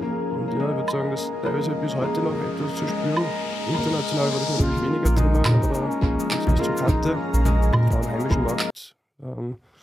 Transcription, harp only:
0.02 A#3
0.48 A#3
0.60 G#3
0.88 A#4
1.17 A#3
1.45 A#3
1.62 G#3
1.91 C#4
2.03 A#3
2.31 A#3
2.77 A#3
2.88 G#3
3.16 A#4
3.45 A#3
3.74 A#3
3.91 G#3
4.19 A#3
4.31 A#3
4.59 A#3
5.05 A#3
5.16 G#3
5.45 A#4
5.74 A#3
6.02 A#3
6.19 G#3
6.48 C#4
6.59 A#3
6.88 A#3
7.33 A#3
7.45 G#3
7.74 A#4
8.02 A#3
8.31 A#3
8.48 G#3

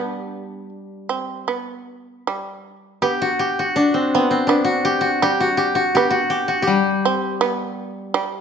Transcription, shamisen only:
Already playing: B3
1.09 C4
1.48 B3
2.27 G3
3.02 B3
4.15 C4
4.49 B3
5.22 G3
5.97 B3
7.05 C4
7.41 B3
8.14 G3

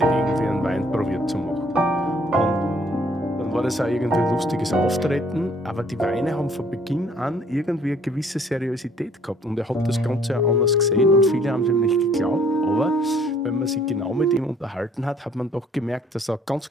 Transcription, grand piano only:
0.01 C2 A#4 D#5 G5 A#5
0.32 D#3
0.61 C4
0.91 D4
1.20 D#4
1.48 D4
1.76 F3 D5 G5 A#5 D6
2.06 D#3
2.33 G2 C5 F5 G#5 C6
2.63 D#3
2.93 C4
3.22 D4
3.52 D#4
3.81 D4
4.11 F3 A#4 D#5 G5 A#5
4.43 D#3
4.70 F#2 C#3 F#3 A#3 C#4 F#5
4.74 F#4 C5 D#5
6.00 F4 A#4 C#5 F5
9.75 A#2
10.96 G#3
12.13 A#3 C#4

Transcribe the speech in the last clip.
der irgendwie einen Wein probiert zu machen. Und dann war das auch irgendwie ein lustiges Auftreten, aber die Weine haben von Beginn an irgendwie eine gewisse Seriosität gehabt und er hat das Ganze auch anders gesehen und viele haben es ihm nicht geglaubt, aber wenn man sich genau mit ihm unterhalten hat, hat man doch gemerkt, dass da ganz